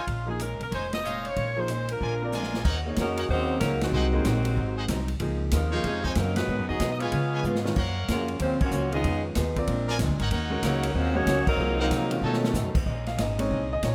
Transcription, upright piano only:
0.26 F3 A#3 D#4 G#4
1.57 F3 A#3 D#4 G#4
2.22 C4 F4 A#4 D5
2.86 A#3 D#4 G#4 C#5
4.13 A#3 D#4 G#4 C5
5.20 F3 A#3 D#4 G#4
5.72 F3 A#3 D#4 G#4
7.64 D#3 G#3 C#4 F4
8.93 D#3 G#3 C#4 F4
9.57 C4 F4 A#4 D5
10.50 G#3 C#4 F#4 A#4
11.15 G#3 C#4 F#4 C#5
11.58 F3 A#3 D#4 G#4
12.10 D#3 G#3 C#4 F4
13.07 F5
13.20 D#5
13.38 G#3 C4 C#4 D#4 C#5
13.73 D#5
13.84 C#5

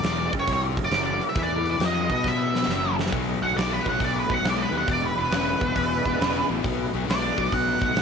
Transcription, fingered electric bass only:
0.04 E1
0.34 F#1
0.48 C2
0.78 F#1
0.91 F#1
1.36 E2
1.79 F2
2.10 B2
2.67 F#1
3.13 B1
3.42 B1
3.56 B1
3.87 B1
4.00 B1
4.30 B1
4.42 B1
4.72 D#2
4.88 E1
5.17 E1
5.31 E1
5.61 E1
5.76 E1
6.06 E1
6.19 E1
6.50 A1
6.65 B1
6.93 B1
7.08 B1
7.38 B1
7.52 B1
7.82 B1
7.95 B1

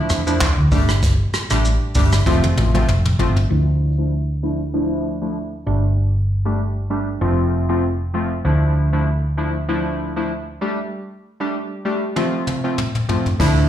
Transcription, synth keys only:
Already playing: F3 A3 D4 E4
0.27 F3 A3 D4 E4
0.72 G3 A3 D4 G4
1.50 G3 A3 D4 G4
1.95 G3 A3 D4 G4
2.26 F3 A3 C4 F4
2.74 F3 A3 C4 F4
3.19 F3 A3 C4 F4
3.50 F3 A3 D4 E4
3.98 F3 A3 D4 E4
4.43 F3 A3 D4 E4
4.74 F3 A3 D4 E4
5.22 F3 A3 D4 E4
5.66 G3 A3 D4 G4
6.45 G3 A3 D4 G4
6.90 G3 A3 D4 G4
7.21 F3 A3 C4 F4
7.69 F3 A3 C4 F4
8.14 F3 A3 C4 F4
8.45 F3 A3 D4 E4
8.93 F3 A3 D4 E4
9.37 F3 A3 D4 E4
9.68 F3 A3 D4 E4
10.16 F3 A3 D4 E4
10.61 G3 A3 D4 G4
11.40 G3 A3 D4 G4
11.85 G3 A3 D4 G4
12.16 F3 A3 C4 F4
12.64 F3 A3 C4 F4
13.09 F3 A3 C4 F4
13.39 F3 A3 D4 E4

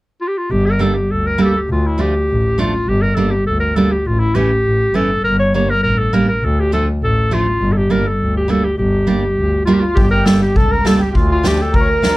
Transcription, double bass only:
0.51 G1
1.10 D2
1.69 D2
2.29 A1
2.88 G1
3.47 D2
4.06 A1
4.66 A1
4.95 G1
5.24 G1
5.84 A1
6.43 D2
7.02 A1
7.61 G1
8.21 D2
8.79 G1
9.38 D2
9.97 G1
10.56 C#2
11.16 D2
11.74 D2

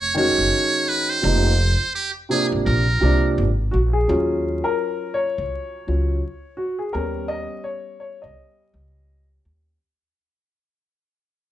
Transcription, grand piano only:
0.14 D#3 G#3 C#4 F#4
1.22 C3 F3 A#3 D#4
2.29 C3 F3 A#3 D4
3.00 C3 F3 A#3 D4
3.71 F#4
3.93 G#4
4.08 F#3 C#4 F4
4.64 A#4
5.14 C#5
5.87 F#3 C#4 F4
6.57 F#4
6.79 G#4
6.93 G3 B3 C#4 A#4
7.28 D#5
7.64 C#5
8.00 C#5
8.22 D#5

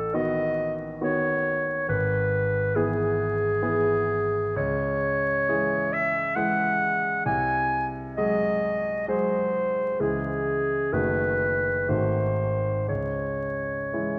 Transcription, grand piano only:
Already playing: A1
0.14 D#3 B3 F#4
1.01 D#3 B3 F#4
1.89 G#1
2.76 E3 B3 G#4
3.62 E3 B3 G#4
4.56 C#2
5.48 E3 G#3 G#4
6.36 E3 G#3 G#4
7.26 C2
8.18 F#3 G#3 G#4
9.08 F#3 G#3 G#4
10.00 C#2 E3 G#3 G#4
10.92 F#1 D#3 A3 F#4
11.88 G#1 D#3 A3 F#4
12.88 C#2
13.93 E3 G#3 E4

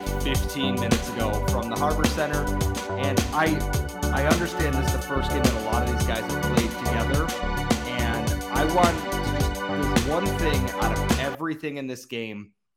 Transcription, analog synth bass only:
0.07 G1
0.21 G1
0.35 G1
0.63 G2
0.77 G1
0.91 D1
1.20 G1
1.34 G1
1.48 G2
1.76 G1
1.91 G1
2.05 D2
2.33 G1
2.47 G1
2.61 G2
2.89 G2
3.04 G2
3.18 G1
3.46 G1
3.60 G1
3.74 D2
4.03 D2
4.17 D2
4.31 D2
4.59 D2
4.74 D2
4.88 D2
5.16 D1
5.30 D2
5.44 C2
5.73 D2
5.87 D2
6.01 D1
6.29 D2
6.43 D2
6.57 A1
6.86 D2
7.00 D2
7.14 D1
7.42 D1
7.57 D1
7.71 D2
7.99 D2
8.13 D2
8.27 G1
8.56 G1
8.70 G1
8.84 G1
9.12 G1
9.26 G1
9.40 G1
9.69 G2
9.83 G1
10.25 G1
10.40 G1
10.54 G2
10.82 G1
10.96 G1
11.10 D2

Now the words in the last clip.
15 minutes ago from the Harbor Center. And I I understand this is the first game that a lot of these guys have played together. And I want to just there's one thing out of everything in this game